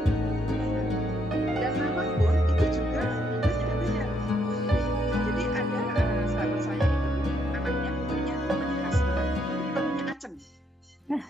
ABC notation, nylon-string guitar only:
X:1
M:4/4
L:1/8
Q:"Swing 16ths" 1/4=71
K:Bbphr
V:1 name="Nylon-string guitar"
[=A,,E] [^F,=CE] F, C [F,CE]2 [F,CE] B,, | [B,,=D] [A,CD] A, C [A,CD]2 B,, D | [D,E] [G,CE] G, C [G,CE]2 [G,CE] E |]